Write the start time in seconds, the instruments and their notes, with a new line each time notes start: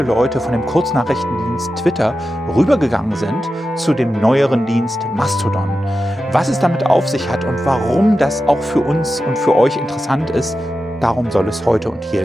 0.04 cello D2, lute D2, flute B4 E5
0.38 flute F5
0.55 flute G5
0.70 flute A5
1.05 cello F2, lute F2 D4 F4 B4, flute A4 B5
1.73 flute G5
2.07 cello E2, lute E2, flute G#4 G#5
3.10 cello E3, lute E3 B3 E4 B4, flute G#4
3.27 flute A5
3.44 flute A4 B5
3.62 flute B4 A5
3.78 flute C5 G#5
3.98 flute F5
4.12 cello A2, lute A2 C4 E4 A4, flute A4 E5
4.47 flute F5
4.66 flute G5
4.83 flute A5
5.15 cello G2, lute G2 D4 G4 B4, flute B4 B5
5.68 flute G5
5.83 flute F5
6.16 cello C3, lute C3 C4 G4 C5, flute C5 E5
6.51 flute F5
6.68 flute E5
6.84 flute D5
7.17 cello F2, lute F2 C4 F4 A4, flute A4 C5
7.84 flute F5
8.18 lute D2, cello D2, flute B4 D5
8.51 flute E5
8.70 flute F5
8.86 flute G5
9.17 lute D3 B3 F4 B4, cello D3, flute A5
9.88 flute F5
10.19 lute E2 C4 E4 A4, cello E2, flute A4 E5
11.24 lute E2 B3 E4 G#4, cello E2, flute G#4
11.61 flute A4
11.79 flute B4
11.95 flute C5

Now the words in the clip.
Leute von dem Kurznachrichtendienst Twitter rübergegangen sind zu dem neueren Dienst Mastodon. Was es damit auf sich hat und warum das auch für uns und für euch interessant ist, darum soll es heute und hier